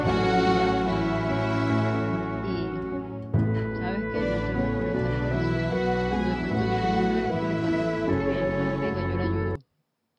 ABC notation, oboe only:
X:1
M:4/4
L:1/8
Q:1/4=76
K:F#m
V:1 name="Oboe"
F2 F4- F z | B4 B2 B2 | B2 B2 A4 |]